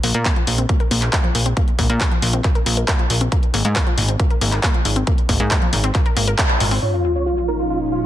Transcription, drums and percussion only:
0.03 open hi-hat
0.14 closed hi-hat
0.25 kick, clap, closed hi-hat
0.36 closed hi-hat
0.47 open hi-hat
0.58 closed hi-hat
0.69 kick, closed hi-hat
0.80 closed hi-hat
0.91 open hi-hat
1.02 clap, closed hi-hat
1.13 kick, clap, closed hi-hat
1.24 closed hi-hat
1.35 open hi-hat
1.46 closed hi-hat
1.57 kick, closed hi-hat
1.68 closed hi-hat
1.79 kick, open hi-hat
1.90 closed hi-hat
2.01 kick, clap, closed hi-hat
2.12 closed hi-hat
2.22 open hi-hat
2.33 closed hi-hat
2.44 kick, clap, closed hi-hat
2.55 closed hi-hat
2.66 open hi-hat
2.77 closed hi-hat
2.88 kick, clap, closed hi-hat
2.99 closed hi-hat
3.10 open hi-hat
3.21 closed hi-hat
3.32 kick, closed hi-hat
3.43 closed hi-hat
3.54 open hi-hat
3.65 closed hi-hat
3.76 kick, clap, closed hi-hat
3.87 closed hi-hat
3.98 open hi-hat
4.09 closed hi-hat
4.20 kick, closed hi-hat
4.30 closed hi-hat
4.41 open hi-hat
4.52 clap, closed hi-hat
4.63 kick, clap, closed hi-hat
4.74 closed hi-hat
4.85 open hi-hat
4.96 closed hi-hat
5.07 kick, closed hi-hat
5.18 closed hi-hat
5.29 kick, open hi-hat
5.40 closed hi-hat
5.51 kick, clap, closed hi-hat
5.62 closed hi-hat
5.73 open hi-hat
5.84 closed hi-hat
5.95 kick, clap, closed hi-hat
6.06 closed hi-hat
6.17 open hi-hat
6.28 closed hi-hat
6.38 kick, clap, closed hi-hat
6.49 closed hi-hat
6.60 open hi-hat
6.71 open hi-hat

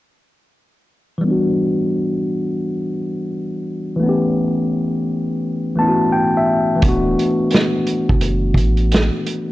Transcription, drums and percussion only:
6.82 kick, closed hi-hat
7.19 closed hi-hat
7.50 snare, closed hi-hat
7.87 closed hi-hat
8.09 kick
8.21 closed hi-hat
8.54 kick, closed hi-hat
8.77 closed hi-hat
8.92 snare, closed hi-hat
9.26 closed hi-hat

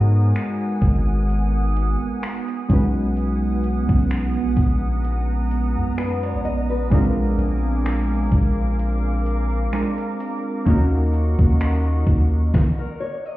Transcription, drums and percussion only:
0.35 finger snap, closed hi-hat
0.82 kick, closed hi-hat
1.30 closed hi-hat
1.77 closed hi-hat
2.23 finger snap, closed hi-hat
2.48 closed hi-hat
2.70 kick, closed hi-hat
3.17 closed hi-hat
3.64 closed hi-hat
3.89 kick
4.10 finger snap, closed hi-hat
4.57 kick, closed hi-hat
5.05 closed hi-hat
5.51 closed hi-hat
5.98 finger snap, closed hi-hat
6.23 closed hi-hat
6.45 closed hi-hat
6.92 kick, closed hi-hat
7.39 closed hi-hat
7.85 finger snap, closed hi-hat
8.32 kick, closed hi-hat
8.79 closed hi-hat
9.26 closed hi-hat
9.73 finger snap, closed hi-hat
9.98 closed hi-hat
10.20 closed hi-hat
10.66 kick, closed hi-hat
11.14 closed hi-hat
11.39 kick
11.60 finger snap, closed hi-hat
12.07 kick, closed hi-hat
12.54 kick, snare

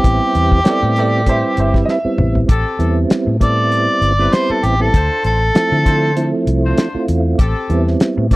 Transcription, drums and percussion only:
0.04 kick, closed hi-hat
0.35 closed hi-hat
0.52 kick
0.65 snare, closed hi-hat
0.96 closed hi-hat
1.26 kick, closed hi-hat
1.57 closed hi-hat
1.74 kick, snare
1.88 snare
2.18 mid tom
2.35 floor tom
2.49 kick, closed hi-hat
2.80 closed hi-hat
3.10 snare, closed hi-hat
3.41 kick, closed hi-hat
3.72 closed hi-hat
4.02 closed hi-hat
4.33 snare, closed hi-hat
4.63 closed hi-hat
4.94 kick, closed hi-hat
5.24 closed hi-hat
5.55 snare, closed hi-hat
5.86 kick, closed hi-hat
6.17 closed hi-hat
6.47 closed hi-hat
6.78 snare, closed hi-hat
7.08 closed hi-hat
7.39 kick, closed hi-hat
7.70 closed hi-hat
7.88 snare
8.00 snare, closed hi-hat
8.31 kick, snare, closed hi-hat

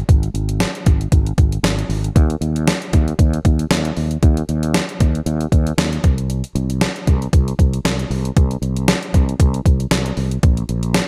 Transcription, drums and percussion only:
0.09 kick, closed hi-hat
0.23 closed hi-hat
0.35 closed hi-hat
0.49 closed hi-hat
0.60 snare, closed hi-hat, tambourine
0.75 closed hi-hat
0.86 kick, closed hi-hat
1.01 closed hi-hat
1.12 kick, closed hi-hat
1.27 closed hi-hat
1.38 kick, closed hi-hat
1.52 closed hi-hat
1.64 snare, closed hi-hat, tambourine
1.79 closed hi-hat
1.90 open hi-hat
2.04 closed hi-hat
2.16 kick, closed hi-hat
2.30 closed hi-hat
2.42 closed hi-hat
2.56 closed hi-hat
2.67 snare, closed hi-hat, tambourine
2.82 closed hi-hat
2.93 kick, closed hi-hat
3.08 closed hi-hat
3.19 kick, closed hi-hat
3.33 closed hi-hat
3.45 kick, closed hi-hat
3.59 closed hi-hat
3.71 snare, closed hi-hat, tambourine
3.85 closed hi-hat
3.97 open hi-hat
4.11 closed hi-hat
4.23 kick, closed hi-hat
4.37 closed hi-hat
4.49 closed hi-hat
4.63 closed hi-hat
4.74 snare, closed hi-hat, tambourine
4.89 closed hi-hat
5.00 kick, closed hi-hat
5.15 closed hi-hat
5.26 closed hi-hat
5.41 closed hi-hat
5.52 kick, closed hi-hat
5.67 closed hi-hat
5.78 snare, closed hi-hat, tambourine
5.93 closed hi-hat
6.04 kick, closed hi-hat
6.18 closed hi-hat
6.30 closed hi-hat
6.44 closed hi-hat
6.56 closed hi-hat
6.70 closed hi-hat
6.81 snare, closed hi-hat, tambourine
6.96 closed hi-hat
7.07 kick, closed hi-hat
7.22 closed hi-hat
7.33 kick, closed hi-hat
7.48 closed hi-hat
7.59 kick, closed hi-hat
7.73 closed hi-hat
7.85 snare, closed hi-hat, tambourine
7.99 closed hi-hat
8.11 open hi-hat
8.25 closed hi-hat
8.37 kick, closed hi-hat
8.51 closed hi-hat
8.63 closed hi-hat
8.77 closed hi-hat
8.88 snare, closed hi-hat, tambourine
9.03 closed hi-hat
9.14 kick, closed hi-hat
9.29 closed hi-hat
9.40 kick, closed hi-hat
9.54 closed hi-hat
9.66 kick, closed hi-hat
9.80 closed hi-hat
9.91 snare, closed hi-hat, tambourine
10.06 closed hi-hat
10.17 open hi-hat
10.31 closed hi-hat
10.43 kick, closed hi-hat
10.57 closed hi-hat
10.69 closed hi-hat
10.83 closed hi-hat
10.94 snare, closed hi-hat, tambourine

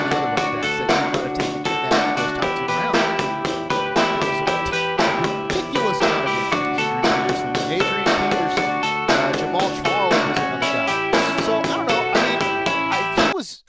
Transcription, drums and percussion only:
0.11 kick, closed hi-hat
0.37 kick, closed hi-hat
0.62 closed hi-hat
0.89 snare, closed hi-hat
1.14 kick, closed hi-hat
1.40 kick, closed hi-hat
1.65 kick, closed hi-hat
1.91 snare, closed hi-hat
2.17 closed hi-hat
2.42 kick, closed hi-hat
2.68 closed hi-hat
2.93 snare, closed hi-hat
3.19 kick, closed hi-hat
3.45 kick, closed hi-hat
3.70 kick, closed hi-hat
3.96 snare, closed hi-hat
4.22 kick, closed hi-hat
4.47 kick, closed hi-hat
4.73 closed hi-hat
4.99 snare, closed hi-hat
5.24 kick, closed hi-hat
5.50 kick, closed hi-hat
5.75 kick, closed hi-hat
6.01 snare, closed hi-hat
6.27 open hi-hat
6.52 kick, closed hi-hat
6.78 closed hi-hat
7.04 snare, closed hi-hat
7.28 kick, closed hi-hat
7.55 kick, closed hi-hat
7.80 kick, closed hi-hat
8.06 snare, closed hi-hat
8.31 kick, closed hi-hat
8.57 kick, closed hi-hat
8.83 closed hi-hat
9.08 snare, closed hi-hat
9.33 kick, closed hi-hat
9.59 kick, closed hi-hat
9.85 kick, closed hi-hat
10.11 snare, closed hi-hat
10.37 kick, closed hi-hat
10.62 closed hi-hat
10.87 closed hi-hat
11.13 snare, closed hi-hat
11.37 kick, snare, closed hi-hat
11.64 kick, closed hi-hat
11.89 kick, closed hi-hat
12.15 snare, closed hi-hat
12.41 kick, closed hi-hat
12.66 kick, closed hi-hat
12.92 closed hi-hat
13.17 snare, closed hi-hat

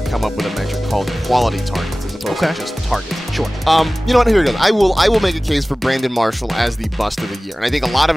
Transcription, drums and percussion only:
0.05 kick, closed hi-hat
0.14 snare
0.23 closed hi-hat, ride
0.39 snare, closed hi-hat
0.48 snare
0.57 snare, closed hi-hat, ride
0.64 snare
0.74 closed hi-hat
0.82 snare
0.91 kick, closed hi-hat, ride
1.00 snare
1.07 snare, closed hi-hat
1.16 kick, closed hi-hat
1.25 snare, closed hi-hat, ride
1.28 snare, closed hi-hat
1.33 snare, closed hi-hat
1.41 kick, closed hi-hat
1.50 snare
1.58 closed hi-hat, ride
1.75 snare, closed hi-hat
1.84 snare
1.92 closed hi-hat, ride
2.09 closed hi-hat
2.26 snare, closed hi-hat, open hi-hat, ride
2.35 snare
2.43 snare, closed hi-hat
2.52 closed hi-hat
2.60 snare, closed hi-hat, ride
2.68 snare
2.77 kick, closed hi-hat
2.85 snare
2.94 closed hi-hat
3.11 snare, closed hi-hat
3.19 snare
3.28 snare, closed hi-hat
3.37 snare
3.45 closed hi-hat
3.53 snare
3.61 kick, closed hi-hat
3.70 snare
3.79 snare, closed hi-hat
3.87 kick, closed hi-hat
3.96 closed hi-hat
4.13 kick, closed hi-hat
4.30 closed hi-hat
4.47 snare, closed hi-hat
4.63 closed hi-hat
4.81 closed hi-hat
4.97 kick, closed hi-hat
5.14 snare, closed hi-hat
5.23 kick
5.31 closed hi-hat
5.48 kick, closed hi-hat
5.65 closed hi-hat
5.82 snare, closed hi-hat
5.99 closed hi-hat
6.16 closed hi-hat
6.33 kick, closed hi-hat
6.50 snare, closed hi-hat
6.58 kick
6.67 closed hi-hat
6.84 kick, closed hi-hat
6.92 snare
7.01 closed hi-hat
7.18 snare, closed hi-hat
7.35 closed hi-hat
7.52 closed hi-hat
7.68 kick, closed hi-hat
7.85 snare, closed hi-hat
7.94 kick
8.02 closed hi-hat

